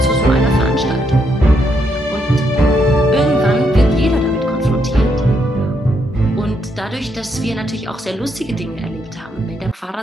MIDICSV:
0, 0, Header, 1, 12, 480
1, 0, Start_track
1, 0, Tempo, 584795
1, 1161, Time_signature, 4, 2, 24, 8
1, 3084, Tempo, 597610
1, 5484, Tempo, 582524
1, 7929, End_track
2, 0, Start_track
2, 0, Title_t, "Violin section"
2, 0, Program_c, 0, 48
2, 0, Note_on_c, 0, 84, 114
2, 178, Note_off_c, 0, 84, 0
2, 190, Note_on_c, 0, 81, 104
2, 672, Note_on_c, 0, 79, 90
2, 675, Note_off_c, 0, 81, 0
2, 1151, Note_on_c, 0, 74, 109
2, 1157, Note_off_c, 0, 79, 0
2, 2097, Note_off_c, 0, 74, 0
2, 2122, Note_on_c, 0, 81, 107
2, 2596, Note_on_c, 0, 78, 93
2, 2600, Note_off_c, 0, 81, 0
2, 3078, Note_on_c, 0, 76, 84
2, 3081, Note_off_c, 0, 78, 0
2, 3547, Note_off_c, 0, 76, 0
2, 3552, Note_on_c, 0, 72, 76
2, 4036, Note_on_c, 0, 71, 71
2, 4038, Note_off_c, 0, 72, 0
2, 4524, Note_off_c, 0, 71, 0
2, 5009, Note_on_c, 0, 76, 55
2, 7929, Note_off_c, 0, 76, 0
2, 7929, End_track
3, 0, Start_track
3, 0, Title_t, "Violin section"
3, 0, Program_c, 1, 48
3, 0, Note_on_c, 1, 84, 119
3, 190, Note_on_c, 1, 81, 118
3, 200, Note_off_c, 1, 84, 0
3, 675, Note_off_c, 1, 81, 0
3, 676, Note_on_c, 1, 79, 89
3, 1159, Note_off_c, 1, 79, 0
3, 1161, Note_on_c, 1, 74, 112
3, 2102, Note_off_c, 1, 74, 0
3, 2118, Note_on_c, 1, 81, 105
3, 2595, Note_on_c, 1, 78, 98
3, 2599, Note_off_c, 1, 81, 0
3, 3081, Note_off_c, 1, 78, 0
3, 3089, Note_on_c, 1, 76, 94
3, 3553, Note_off_c, 1, 76, 0
3, 3556, Note_on_c, 1, 72, 86
3, 4037, Note_on_c, 1, 71, 71
3, 4040, Note_off_c, 1, 72, 0
3, 4525, Note_off_c, 1, 71, 0
3, 5009, Note_on_c, 1, 69, 49
3, 7929, Note_off_c, 1, 69, 0
3, 7929, End_track
4, 0, Start_track
4, 0, Title_t, "Trumpet section"
4, 0, Program_c, 2, 61
4, 0, Note_on_c, 2, 72, 95
4, 1021, Note_off_c, 2, 72, 0
4, 1161, Note_on_c, 2, 74, 96
4, 3050, Note_off_c, 2, 74, 0
4, 3081, Note_on_c, 2, 72, 80
4, 4009, Note_off_c, 2, 72, 0
4, 4046, Note_on_c, 2, 74, 64
4, 4739, Note_off_c, 2, 74, 0
4, 7929, End_track
5, 0, Start_track
5, 0, Title_t, "French horn section"
5, 0, Program_c, 3, 60
5, 0, Note_on_c, 3, 72, 127
5, 182, Note_off_c, 3, 72, 0
5, 207, Note_on_c, 3, 69, 122
5, 681, Note_on_c, 3, 67, 105
5, 683, Note_off_c, 3, 69, 0
5, 1158, Note_on_c, 3, 62, 115
5, 1161, Note_off_c, 3, 67, 0
5, 1970, Note_off_c, 3, 62, 0
5, 2110, Note_on_c, 3, 69, 127
5, 2585, Note_off_c, 3, 69, 0
5, 2592, Note_on_c, 3, 66, 113
5, 3075, Note_on_c, 3, 64, 109
5, 3079, Note_off_c, 3, 66, 0
5, 3546, Note_off_c, 3, 64, 0
5, 3561, Note_on_c, 3, 60, 100
5, 4041, Note_on_c, 3, 59, 104
5, 4042, Note_off_c, 3, 60, 0
5, 4526, Note_off_c, 3, 59, 0
5, 5011, Note_on_c, 3, 52, 58
5, 5016, Note_on_c, 3, 60, 52
5, 7929, Note_off_c, 3, 52, 0
5, 7929, Note_off_c, 3, 60, 0
5, 7929, End_track
6, 0, Start_track
6, 0, Title_t, "Viola section"
6, 0, Program_c, 4, 48
6, 203, Note_on_c, 4, 60, 103
6, 204, Note_on_c, 4, 55, 95
6, 425, Note_off_c, 4, 60, 0
6, 426, Note_off_c, 4, 55, 0
6, 444, Note_on_c, 4, 48, 77
6, 444, Note_on_c, 4, 52, 78
6, 510, Note_off_c, 4, 48, 0
6, 510, Note_off_c, 4, 52, 0
6, 689, Note_on_c, 4, 52, 78
6, 692, Note_on_c, 4, 55, 79
6, 754, Note_off_c, 4, 52, 0
6, 758, Note_off_c, 4, 55, 0
6, 923, Note_on_c, 4, 48, 83
6, 925, Note_on_c, 4, 52, 76
6, 988, Note_off_c, 4, 48, 0
6, 991, Note_off_c, 4, 52, 0
6, 1169, Note_on_c, 4, 54, 105
6, 1170, Note_on_c, 4, 57, 94
6, 1389, Note_off_c, 4, 54, 0
6, 1389, Note_off_c, 4, 57, 0
6, 1886, Note_on_c, 4, 50, 68
6, 1888, Note_off_c, 4, 50, 0
6, 1888, Note_on_c, 4, 50, 65
6, 1954, Note_off_c, 4, 50, 0
6, 2114, Note_on_c, 4, 57, 98
6, 2115, Note_on_c, 4, 54, 98
6, 2339, Note_off_c, 4, 57, 0
6, 2340, Note_off_c, 4, 54, 0
6, 2359, Note_on_c, 4, 50, 71
6, 2361, Note_off_c, 4, 50, 0
6, 2361, Note_on_c, 4, 50, 88
6, 2426, Note_off_c, 4, 50, 0
6, 2598, Note_on_c, 4, 54, 76
6, 2599, Note_on_c, 4, 50, 73
6, 2664, Note_off_c, 4, 54, 0
6, 2665, Note_off_c, 4, 50, 0
6, 2837, Note_on_c, 4, 50, 85
6, 2903, Note_off_c, 4, 50, 0
6, 3086, Note_on_c, 4, 57, 96
6, 3086, Note_on_c, 4, 60, 88
6, 3306, Note_off_c, 4, 57, 0
6, 3306, Note_off_c, 4, 60, 0
6, 3799, Note_on_c, 4, 52, 66
6, 3802, Note_on_c, 4, 48, 66
6, 3863, Note_off_c, 4, 52, 0
6, 3866, Note_off_c, 4, 48, 0
6, 4044, Note_on_c, 4, 62, 86
6, 4045, Note_on_c, 4, 57, 99
6, 4269, Note_off_c, 4, 62, 0
6, 4270, Note_off_c, 4, 57, 0
6, 4284, Note_on_c, 4, 50, 65
6, 4286, Note_on_c, 4, 57, 63
6, 4348, Note_off_c, 4, 50, 0
6, 4350, Note_off_c, 4, 57, 0
6, 4530, Note_on_c, 4, 55, 62
6, 4533, Note_on_c, 4, 59, 70
6, 4595, Note_off_c, 4, 55, 0
6, 4597, Note_off_c, 4, 59, 0
6, 4771, Note_on_c, 4, 57, 65
6, 4773, Note_on_c, 4, 50, 67
6, 4835, Note_off_c, 4, 57, 0
6, 4837, Note_off_c, 4, 50, 0
6, 5015, Note_on_c, 4, 60, 62
6, 5232, Note_off_c, 4, 60, 0
6, 5253, Note_on_c, 4, 57, 30
6, 5317, Note_off_c, 4, 57, 0
6, 5722, Note_on_c, 4, 57, 36
6, 5788, Note_off_c, 4, 57, 0
6, 5966, Note_on_c, 4, 60, 52
6, 6190, Note_off_c, 4, 60, 0
6, 6199, Note_on_c, 4, 57, 40
6, 6265, Note_off_c, 4, 57, 0
6, 6680, Note_on_c, 4, 57, 41
6, 6746, Note_off_c, 4, 57, 0
6, 6924, Note_on_c, 4, 60, 46
6, 7147, Note_off_c, 4, 60, 0
6, 7161, Note_on_c, 4, 57, 41
6, 7227, Note_off_c, 4, 57, 0
6, 7638, Note_on_c, 4, 57, 36
6, 7703, Note_off_c, 4, 57, 0
6, 7886, Note_on_c, 4, 60, 57
6, 7929, Note_off_c, 4, 60, 0
6, 7929, End_track
7, 0, Start_track
7, 0, Title_t, "Trombone section"
7, 0, Program_c, 5, 61
7, 0, Note_on_c, 5, 52, 102
7, 0, Note_on_c, 5, 55, 83
7, 1128, Note_off_c, 5, 52, 0
7, 1130, Note_off_c, 5, 55, 0
7, 1162, Note_on_c, 5, 54, 91
7, 1163, Note_on_c, 5, 57, 87
7, 3051, Note_off_c, 5, 54, 0
7, 3079, Note_on_c, 5, 52, 79
7, 3916, Note_off_c, 5, 52, 0
7, 4053, Note_on_c, 5, 50, 75
7, 4738, Note_off_c, 5, 57, 0
7, 4743, Note_off_c, 5, 50, 0
7, 7929, End_track
8, 0, Start_track
8, 0, Title_t, "Cello section"
8, 0, Program_c, 6, 48
8, 201, Note_on_c, 6, 48, 94
8, 266, Note_off_c, 6, 48, 0
8, 446, Note_on_c, 6, 48, 68
8, 511, Note_off_c, 6, 48, 0
8, 678, Note_on_c, 6, 48, 77
8, 744, Note_off_c, 6, 48, 0
8, 922, Note_on_c, 6, 48, 65
8, 987, Note_off_c, 6, 48, 0
8, 1161, Note_on_c, 6, 50, 86
8, 1226, Note_off_c, 6, 50, 0
8, 1875, Note_on_c, 6, 50, 71
8, 1941, Note_off_c, 6, 50, 0
8, 2121, Note_on_c, 6, 50, 91
8, 2186, Note_off_c, 6, 50, 0
8, 2360, Note_on_c, 6, 50, 65
8, 2425, Note_off_c, 6, 50, 0
8, 2602, Note_on_c, 6, 50, 71
8, 2668, Note_off_c, 6, 50, 0
8, 2844, Note_on_c, 6, 50, 62
8, 2909, Note_off_c, 6, 50, 0
8, 3088, Note_on_c, 6, 45, 91
8, 3153, Note_off_c, 6, 45, 0
8, 3794, Note_on_c, 6, 45, 58
8, 3858, Note_off_c, 6, 45, 0
8, 4033, Note_on_c, 6, 43, 70
8, 4097, Note_off_c, 6, 43, 0
8, 4284, Note_on_c, 6, 43, 57
8, 4348, Note_off_c, 6, 43, 0
8, 4529, Note_on_c, 6, 43, 65
8, 4593, Note_off_c, 6, 43, 0
8, 4763, Note_on_c, 6, 43, 57
8, 4827, Note_off_c, 6, 43, 0
8, 5001, Note_on_c, 6, 45, 71
8, 5225, Note_off_c, 6, 45, 0
8, 5245, Note_on_c, 6, 45, 38
8, 5309, Note_off_c, 6, 45, 0
8, 5729, Note_on_c, 6, 45, 35
8, 5795, Note_off_c, 6, 45, 0
8, 5964, Note_on_c, 6, 45, 50
8, 6030, Note_off_c, 6, 45, 0
8, 6207, Note_on_c, 6, 45, 38
8, 6273, Note_off_c, 6, 45, 0
8, 6684, Note_on_c, 6, 45, 35
8, 6750, Note_off_c, 6, 45, 0
8, 6919, Note_on_c, 6, 45, 59
8, 6985, Note_off_c, 6, 45, 0
8, 7167, Note_on_c, 6, 45, 39
8, 7232, Note_off_c, 6, 45, 0
8, 7642, Note_on_c, 6, 45, 38
8, 7708, Note_off_c, 6, 45, 0
8, 7875, Note_on_c, 6, 45, 52
8, 7929, Note_off_c, 6, 45, 0
8, 7929, End_track
9, 0, Start_track
9, 0, Title_t, "Timpani"
9, 0, Program_c, 7, 47
9, 3084, Note_on_c, 7, 45, 85
9, 3768, Note_off_c, 7, 45, 0
9, 7929, End_track
10, 0, Start_track
10, 0, Title_t, "Tuba"
10, 0, Program_c, 8, 58
10, 199, Note_on_c, 8, 36, 104
10, 295, Note_off_c, 8, 36, 0
10, 443, Note_on_c, 8, 36, 66
10, 538, Note_off_c, 8, 36, 0
10, 681, Note_on_c, 8, 36, 72
10, 776, Note_off_c, 8, 36, 0
10, 921, Note_on_c, 8, 36, 74
10, 1017, Note_off_c, 8, 36, 0
10, 1159, Note_on_c, 8, 38, 95
10, 1256, Note_off_c, 8, 38, 0
10, 1882, Note_on_c, 8, 38, 71
10, 1978, Note_off_c, 8, 38, 0
10, 2118, Note_on_c, 8, 38, 100
10, 2215, Note_off_c, 8, 38, 0
10, 2356, Note_on_c, 8, 38, 63
10, 2452, Note_off_c, 8, 38, 0
10, 2604, Note_on_c, 8, 38, 71
10, 2700, Note_off_c, 8, 38, 0
10, 2836, Note_on_c, 8, 38, 72
10, 2934, Note_off_c, 8, 38, 0
10, 3075, Note_on_c, 8, 33, 80
10, 3172, Note_off_c, 8, 33, 0
10, 3794, Note_on_c, 8, 33, 60
10, 3892, Note_off_c, 8, 33, 0
10, 4035, Note_on_c, 8, 31, 77
10, 4133, Note_off_c, 8, 31, 0
10, 4277, Note_on_c, 8, 31, 56
10, 4375, Note_off_c, 8, 31, 0
10, 4520, Note_on_c, 8, 31, 61
10, 4618, Note_off_c, 8, 31, 0
10, 4759, Note_on_c, 8, 31, 57
10, 4857, Note_off_c, 8, 31, 0
10, 7929, End_track
11, 0, Start_track
11, 0, Title_t, "Double bass section"
11, 0, Program_c, 10, 48
11, 205, Note_on_c, 10, 36, 99
11, 271, Note_off_c, 10, 36, 0
11, 446, Note_on_c, 10, 36, 70
11, 512, Note_off_c, 10, 36, 0
11, 679, Note_on_c, 10, 36, 67
11, 744, Note_off_c, 10, 36, 0
11, 921, Note_on_c, 10, 36, 73
11, 987, Note_off_c, 10, 36, 0
11, 1159, Note_on_c, 10, 38, 90
11, 1225, Note_off_c, 10, 38, 0
11, 1885, Note_on_c, 10, 38, 78
11, 1951, Note_off_c, 10, 38, 0
11, 2122, Note_on_c, 10, 38, 112
11, 2188, Note_off_c, 10, 38, 0
11, 2360, Note_on_c, 10, 38, 71
11, 2426, Note_off_c, 10, 38, 0
11, 2599, Note_on_c, 10, 38, 72
11, 2665, Note_off_c, 10, 38, 0
11, 2840, Note_on_c, 10, 38, 68
11, 2906, Note_off_c, 10, 38, 0
11, 3083, Note_on_c, 10, 33, 74
11, 3147, Note_off_c, 10, 33, 0
11, 3803, Note_on_c, 10, 33, 68
11, 3867, Note_off_c, 10, 33, 0
11, 4047, Note_on_c, 10, 31, 83
11, 4111, Note_off_c, 10, 31, 0
11, 4283, Note_on_c, 10, 31, 59
11, 4348, Note_off_c, 10, 31, 0
11, 4532, Note_on_c, 10, 31, 56
11, 4596, Note_off_c, 10, 31, 0
11, 4774, Note_on_c, 10, 31, 66
11, 4838, Note_off_c, 10, 31, 0
11, 5012, Note_on_c, 10, 33, 65
11, 5231, Note_off_c, 10, 33, 0
11, 5248, Note_on_c, 10, 33, 37
11, 5313, Note_off_c, 10, 33, 0
11, 5722, Note_on_c, 10, 33, 39
11, 5788, Note_off_c, 10, 33, 0
11, 5963, Note_on_c, 10, 33, 54
11, 6029, Note_off_c, 10, 33, 0
11, 6208, Note_on_c, 10, 33, 34
11, 6274, Note_off_c, 10, 33, 0
11, 6681, Note_on_c, 10, 33, 34
11, 6747, Note_off_c, 10, 33, 0
11, 6917, Note_on_c, 10, 33, 48
11, 6983, Note_off_c, 10, 33, 0
11, 7163, Note_on_c, 10, 33, 39
11, 7229, Note_off_c, 10, 33, 0
11, 7640, Note_on_c, 10, 33, 48
11, 7706, Note_off_c, 10, 33, 0
11, 7877, Note_on_c, 10, 33, 61
11, 7929, Note_off_c, 10, 33, 0
11, 7929, End_track
12, 0, Start_track
12, 0, Title_t, "Taiko and cinematic ensemble drums"
12, 204, Note_on_c, 9, 41, 86
12, 286, Note_off_c, 9, 41, 0
12, 445, Note_on_c, 9, 47, 67
12, 527, Note_off_c, 9, 47, 0
12, 922, Note_on_c, 9, 47, 55
12, 1004, Note_off_c, 9, 47, 0
12, 1160, Note_on_c, 9, 41, 105
12, 1242, Note_off_c, 9, 41, 0
12, 1885, Note_on_c, 9, 47, 58
12, 1967, Note_off_c, 9, 47, 0
12, 2122, Note_on_c, 9, 41, 73
12, 2204, Note_off_c, 9, 41, 0
12, 2357, Note_on_c, 9, 47, 60
12, 2439, Note_off_c, 9, 47, 0
12, 2839, Note_on_c, 9, 47, 52
12, 2921, Note_off_c, 9, 47, 0
12, 3080, Note_on_c, 9, 41, 97
12, 3161, Note_off_c, 9, 41, 0
12, 3797, Note_on_c, 9, 47, 54
12, 3878, Note_off_c, 9, 47, 0
12, 4038, Note_on_c, 9, 41, 74
12, 4118, Note_off_c, 9, 41, 0
12, 4282, Note_on_c, 9, 47, 59
12, 4362, Note_off_c, 9, 47, 0
12, 4766, Note_on_c, 9, 47, 61
12, 4847, Note_off_c, 9, 47, 0
12, 5007, Note_on_c, 9, 41, 42
12, 5088, Note_off_c, 9, 41, 0
12, 7929, End_track
0, 0, End_of_file